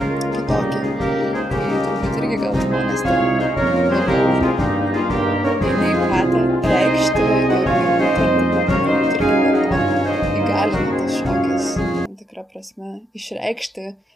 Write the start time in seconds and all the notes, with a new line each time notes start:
Already playing: C#2 A#3 F4 A#4
0.14 A#3 F4 G#4
0.30 G#3 A#3 F4 G#4, snare
0.47 C#2 G3 A#3 D#4 G4, concert bass drum, snare
0.65 A#3 D#4 G4
0.81 G#3 A#3 D#4 F4 G4 G#4, snare
0.99 C#2 A#3 G4 A#4, concert bass drum, snare
1.16 A#3 D#4 G4
1.33 A#3 C4 D#4 G4 G#4 C5, snare
1.50 C#2 A#3 C#4 G4 A#4, concert bass drum, snare
1.68 A#3 D#4 G4
1.85 A#3 C#4 D#4 G4
2.02 C#2 F4, concert bass drum, snare
2.19 A#3 D#4 G4
2.36 A#3 D#4 G4, snare
2.53 C2 G#3 C4 D#4 G#4, concert bass drum, snare, crash
2.70 G#3 C4 D#4 G#4 C5
2.87 G#3 D#4 G#4, snare
3.04 C2 G#3 F4 C#5 F5, concert bass drum, snare
3.21 G#3 D#4 G#4
3.38 G#3 D#4 G#4 C5 D#5, snare
3.56 F2 A#3 C#4 A#4 C#5, concert bass drum, snare
3.73 G#3 C4 F4
3.90 G#3 C4 F4 G#4 C5
4.07 C2 G#3 A#3 G4 A#4, concert bass drum, snare
4.24 G#3 C4 F4
4.41 G#3 C4 F4 G#4, snare
4.58 G2 G3 A#3 D#4 G4, concert bass drum, snare
4.75 G3 A#3 D#4
4.92 G3 G#3 A#3 D#4 F4 G#4, snare
5.10 G2 A#3 G4 A#4, concert bass drum, snare
5.27 G3 A#3 D#4
5.43 G3 A#3 C#4 D#4 A#4 C#5, snare
5.61 F2 C4 G#4 C5, concert bass drum, snare
5.78 G#3 C4 D#4 F4
5.95 G#3 C4 F4
6.12 C2, concert bass drum, snare
6.30 G#3 C4 F4
6.47 G#3 C4 F4
6.63 C2 C4 D#4 G#4 C5, concert bass drum, snare, crash
6.80 G#3 D#4 C5 D#5
6.98 G#3 D#4, snare
7.14 C2 C4 G#4 D#5 G#5, concert bass drum, snare
7.32 G#3 D#4
7.48 G#3 D#4 F#4 D#5 F#5, snare
7.65 A#1 C#4 F4 C#5 F5, concert bass drum, snare
7.83 G#3 A#3 C#4
7.99 G#3 A#3 C#4 D#4 C5 D#5
8.17 F2 C4, concert bass drum, snare
8.34 G#3 A#3 C#4
8.51 G#3 A#3 C#4, snare
8.68 F#2 A#3 C#4 A#4 C#5, concert bass drum, snare
8.85 F#3 A#3 D#4 C5 D#5
9.03 F#3 A#3 D#4, snare
9.19 F#2 D#4 G#4 F5 G#5, concert bass drum, snare
9.37 F#3 A#3 D#4
9.54 F#3 A#3 D#4 F#4 D#5 F#5, snare
9.70 G2 C#4 F4 C#5 F5, concert bass drum, snare
9.88 D#3 A#3 D#4
10.05 D#3 A#3 D#4 C5 D#5
10.22 G2 C4, concert bass drum, snare
10.40 D#3 A#3 D#4
10.56 D#3 A#3 C4 D#4, snare
10.73 F#2 A#3 F#4 A#4, concert bass drum, snare, crash
10.90 D#3 G#3 C4 D#4 G#4 C5
11.08 D#3 G#3 D#4, snare
11.24 F#2 G#3 F4 C#5 F5, concert bass drum, snare
11.42 D#3 G#3 D#4
11.59 D#3 G#3 D#4 C5 D#5, snare
11.76 F2 C#4 F4 G#4 C#5, concert bass drum, snare
11.93 F3 G#3 C#4